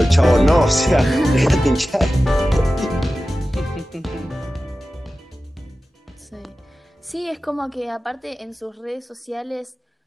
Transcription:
Already playing: F5
0.10 E2, muted clean electric guitar stroke, closed hi-hat
0.22 F1 F3 C4 D4 E4 F4 A4 C5 D5 G5, open hi-hat
0.35 G1 F3 C4 E4, closed hi-hat
0.48 A1 B3 C4 G4 A4 B4 E5, kick, closed hi-hat
0.54 C4
0.61 closed hi-hat
0.73 E3 C4 G4 A4 B4, closed hi-hat
0.86 A1 G3 C4 E4 G4 B4 C5, closed hi-hat
0.99 muted clean electric guitar stroke, kick, snare
1.11 C4 D4 G4 B4 D5, closed hi-hat
1.24 C2 G3 E4 C5, muted clean electric guitar stroke, closed hi-hat
1.37 muted clean electric guitar stroke, closed hi-hat
1.50 A1 E3 C4 A4, muted clean electric guitar stroke, kick, closed hi-hat
1.63 muted clean electric guitar stroke, closed hi-hat
1.75 closed hi-hat
1.88 muted clean electric guitar stroke, closed hi-hat
2.01 C4 G4 B4, kick, snare
2.13 C2, muted clean electric guitar stroke, closed hi-hat
2.26 F1 C4 G4 A4 B4 D5, muted clean electric guitar stroke, open hi-hat
2.39 G1 C4 G4 B4, closed hi-hat
2.51 F1 A3 C4 E4 F4 G4 A4 E5, kick, closed hi-hat
2.65 closed hi-hat
2.77 A3 E4 G4 C5, closed hi-hat
2.90 F1 A3 E4 G4 C5, closed hi-hat
3.02 muted clean electric guitar stroke, kick, snare
3.15 E3 A3 C4 E4 G4 A4, closed hi-hat
3.28 G1 E3 C4 A4, muted clean electric guitar stroke, closed hi-hat
3.40 muted clean electric guitar stroke, closed hi-hat
3.53 F1 A3 G4 C5, muted clean electric guitar stroke, kick, closed hi-hat
3.66 muted clean electric guitar stroke, closed hi-hat
3.79 closed hi-hat
3.92 muted clean electric guitar stroke, closed hi-hat
4.04 E3 A3 C4 E4 G4 A4, kick, snare
4.17 G1, muted clean electric guitar stroke, closed hi-hat
4.30 C2 C4 E4 G4 B4 D5, muted clean electric guitar stroke, open hi-hat
4.42 B1 D4 E4 B4, closed hi-hat
4.55 C2 D4 E4 B4, kick, closed hi-hat
4.68 closed hi-hat
4.80 D4 E4 B4, closed hi-hat
4.93 C2 D4 E4 B4, closed hi-hat
5.06 muted clean electric guitar stroke, kick, snare
5.18 D4 E4 B4, closed hi-hat
5.31 D2, muted clean electric guitar stroke, closed hi-hat
5.44 muted clean electric guitar stroke, closed hi-hat
5.57 C2 D4 E4 B4, kick, closed hi-hat
5.69 muted clean electric guitar stroke, closed hi-hat
5.82 muted clean electric guitar stroke, closed hi-hat
5.94 D4 E4 B4, closed hi-hat
6.07 D4 E4 B4, kick, snare
6.20 D2, muted clean electric guitar stroke, closed hi-hat
6.33 B1 C4 E4 G4 B4 D5, muted clean electric guitar stroke, open hi-hat
6.45 C2 D4 E4 B4, closed hi-hat
6.58 D2 F3 C4 E4 F4 A4 D5, kick, closed hi-hat
6.71 closed hi-hat
6.84 F3 C4 E4, closed hi-hat
6.96 D2 F3 C4 E4, closed hi-hat
7.09 muted clean electric guitar stroke, kick, snare
7.22 F3 C4 E4, closed hi-hat
7.35 E2, muted clean electric guitar stroke, closed hi-hat
7.47 muted clean electric guitar stroke, closed hi-hat
7.60 C2 C4 E4 G4 B4 D5, muted clean electric guitar stroke, kick, closed hi-hat
7.73 muted clean electric guitar stroke, closed hi-hat
7.86 closed hi-hat
7.98 muted clean electric guitar stroke, closed hi-hat
8.11 D4 E4 B4, kick, snare
8.24 D2, muted clean electric guitar stroke, closed hi-hat
8.36 A1 C4 E4 G4 B4 E5, muted clean electric guitar stroke, open hi-hat
8.49 B1 D4 E4 B4, closed hi-hat

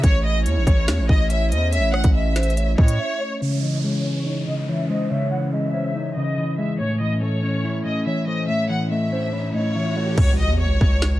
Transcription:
Already playing: E4
0.04 A1 A3 C#4 C#5, kick, closed hi-hat
0.25 D#5
0.46 E2 C#5, closed hi-hat
0.56 A1
0.67 A1, kick, closed hi-hat
0.88 E2, snare, closed hi-hat
0.99 A1
1.09 A1 D#5, kick
1.30 C#5 E5, closed hi-hat
1.51 E2 C5 D#5, closed hi-hat
1.73 C#5 E5, closed hi-hat
1.78 A1
1.94 F#5, cross-stick
2.04 A1, kick, closed hi-hat
2.15 D#5 E5
2.36 C5, snare, closed hi-hat
2.43 closed hi-hat
2.50 closed hi-hat
2.57 C#5, closed hi-hat
2.78 A2 C#5 D#5, kick
2.88 closed hi-hat
2.99 E5
3.21 C#5
3.41 C#3 E3 G#3 C#4 C#5, downlifter
3.63 E3 D#5
3.84 G#3 C#5
4.05 C#4
4.26 D#4
4.47 C#3 D#5
4.68 E3 C#5 E5
4.89 G#3 C5 D#5
5.11 C#3 C#5 E5
5.32 E3 F#5
5.53 G#3 D#5 E5
5.74 C#4 C5
5.95 D#4 C#5
6.16 C#3 D#5
6.37 E3
6.58 G#3 E5
6.80 A2 A3 C#4 C#5, riser
7.01 E3 D#5
7.22 A3 C#5
7.43 C#4
7.64 E4
7.85 A2 D#5
8.06 E3 C#5 E5
8.27 A3 C5 D#5
8.49 A2 C#5 E5
8.70 E3 F#5
8.91 A3 D#5 E5
9.12 C#4 C5
9.33 E4 C#5
9.54 A2 C#5 D#5
9.75 E3 E5
9.96 A3 C#5
10.17 C#2 C#5, kick, crash, impact
10.39 D#5
10.49 E2
10.60 C#5
10.65 C#2
10.81 C#2, kick
11.02 snare

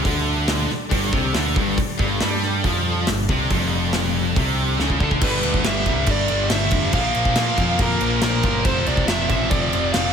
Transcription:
Already playing: G3 D4 A4
0.05 D2 D3, kick, open hi-hat
0.48 snare, open hi-hat
0.70 muted distorted electric guitar stroke, muted picked electric bass stroke, snare
0.90 G1 G2, kick, open hi-hat
1.13 C2 C3, kick
1.34 D2 D3, snare, open hi-hat
1.56 G1 G2, kick
1.78 kick, open hi-hat
1.99 G1 G2, kick
2.20 G2 G3, snare, open hi-hat
2.42 snare
2.64 F2 F3, kick, open hi-hat
3.07 G1 G2, snare, open hi-hat
3.29 C2 C3, kick
3.50 F1 F2, kick, open hi-hat
3.93 snare, open hi-hat
4.36 C2 C3, kick, open hi-hat
4.79 C#2 C#3, snare
4.90 kick
5.00 D2 D3 A4, kick
5.11 kick
5.21 G1 G2 D3 G3 B4, kick, crash
5.43 D2 G2 D3 G3, crash
5.54 kick
5.64 G1 G2 D3 G3 E5, snare, crash
5.86 C2 G2 D3 G3, kick, crash
6.06 G1 G2 D3 G3, kick, crash
6.11 D5
6.28 G1 G2 D3 G3, crash
6.50 G1 G2 D3 G3 E5, snare, crash
6.71 F1 G2 D3 G3, kick, crash
6.93 A#1 A#2 F3 A#3 F5, kick, crash
7.15 A#1 A#2 F3 A#3, crash
7.25 kick
7.36 A#2 F3 A#3, snare, crash
7.57 F2 A#2 F3 A#3, kick, crash
7.79 F2 A#2 F3 A#3 A#4, kick, crash
8.01 A#1 A#2 F3 A#3, crash
8.22 A#1 A#2 F3 A#3 A#4, snare, crash
8.43 G1 A#2 F3 A#3 A#4, kick, crash
8.65 F1 F2 C3 F3 C5, kick, crash
8.86 C2 F2 C3 F3 D5, crash
8.97 kick
9.07 F1 F2 C3 F3 E5, snare, crash
9.29 A1 F2 C3 F3 E5, kick, crash
9.50 F1 F2 C3 F3 D5, kick, crash
9.73 F1 F2 C3 F3, crash
9.93 F1 F2 C3 F3 F5, snare, crash

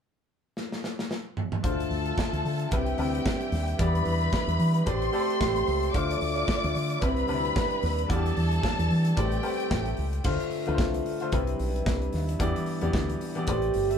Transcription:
0.57 snare
0.72 snare
0.84 snare
0.99 snare
1.11 snare
1.37 mid tom
1.52 mid tom
1.63 D2 D3 A3 C4 D4 F4 A4 C5 E5 A5, kick, closed hi-hat
1.80 closed hi-hat
1.90 D2, open hi-hat
2.06 closed hi-hat
2.18 kick, snare
2.33 D2, closed hi-hat
2.45 D3, open hi-hat
2.59 closed hi-hat
2.71 C2 C3 G3 C4 D4 E4 G4 B4 G5, kick, closed hi-hat
2.86 closed hi-hat
2.98 D2 C3 C4 E4 B4, open hi-hat
3.15 closed hi-hat
3.26 kick, snare
3.41 closed hi-hat
3.52 D#2, snare, open hi-hat
3.68 closed hi-hat
3.79 E2 E3 B3 G4 B4 D5 B5, kick, closed hi-hat
3.95 closed hi-hat
4.05 E2, open hi-hat
4.21 closed hi-hat
4.33 kick, snare
4.47 E2, closed hi-hat
4.59 E3, open hi-hat
4.74 closed hi-hat
4.85 A1 A3 C4 G4 B4 C5 D5 C6, kick, closed hi-hat
5.02 closed hi-hat
5.12 A3 G4 A4 C5 D5, open hi-hat
5.30 closed hi-hat
5.41 A1, kick, snare
5.56 closed hi-hat
5.67 C#2, open hi-hat
5.83 closed hi-hat
5.94 D2 D3 A3 C4 F4 C5 D5 E5 D6, kick, closed hi-hat
6.11 closed hi-hat
6.21 D2, open hi-hat
6.36 closed hi-hat
6.48 kick, snare
6.64 D2, closed hi-hat
6.75 D3, open hi-hat
6.90 closed hi-hat
7.01 C2 C3 G3 C4 D4 E4 B4 B5, kick, closed hi-hat
7.17 closed hi-hat
7.27 D2 C3 C4 D4 B4, open hi-hat
7.35 E4
7.45 closed hi-hat
7.56 kick, snare
7.71 closed hi-hat
7.82 D#2, snare, open hi-hat
7.98 closed hi-hat
8.08 E2 E3 B3 F4 A4 D5 A5, kick, closed hi-hat
8.16 G4
8.26 closed hi-hat
8.37 E2, open hi-hat
8.51 closed hi-hat
8.63 kick, snare
8.79 E2, closed hi-hat
8.90 E3, open hi-hat
9.05 closed hi-hat
9.16 A1 A3 C4 G4 B4 C5 D5 G5, kick, closed hi-hat
9.32 closed hi-hat
9.43 A3 G4 B4 C5 D5, open hi-hat
9.60 closed hi-hat
9.71 A1, kick, snare
9.86 closed hi-hat
9.97 C#2, open hi-hat
10.13 closed hi-hat
10.24 D2 D3 A3 C4 F4 C5 E5, kick, crash
10.40 closed hi-hat
10.50 open hi-hat
10.66 D2 D3 A3 F4 B4, closed hi-hat
10.74 C5
10.78 C2, kick, snare
10.94 closed hi-hat
11.06 open hi-hat
11.20 D3 A3 F4 C5, closed hi-hat
11.31 C2 C3 G3 C4 D4 E4 B4, kick, closed hi-hat
11.47 closed hi-hat
11.59 B1, open hi-hat
11.76 closed hi-hat
11.86 C2, kick, snare
12.02 closed hi-hat
12.13 D#2, snare, open hi-hat
12.29 closed hi-hat
12.39 E2 E3 B3 G4 D5, kick, closed hi-hat
12.56 closed hi-hat
12.66 open hi-hat
12.81 E2 E3 B3 G4 D5, closed hi-hat
12.93 D2, kick, snare
13.09 closed hi-hat
13.21 open hi-hat
13.35 E3 B3 G4 D5, closed hi-hat
13.47 A1 A3 C4 G4 B4 C5 D5, kick, closed hi-hat
13.62 closed hi-hat
13.74 G1, open hi-hat
13.90 G4 E5, closed hi-hat

